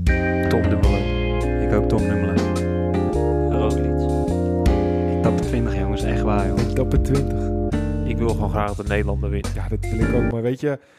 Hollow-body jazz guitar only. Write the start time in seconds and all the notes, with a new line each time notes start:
0.65 G#3 D4
2.36 G#3 D4 G4
2.94 G#3 D4 G4
4.67 G#3 D4 G4
5.24 F3 G#3 D4
7.73 D#3 A3 D4
10.02 E3 A3 C#4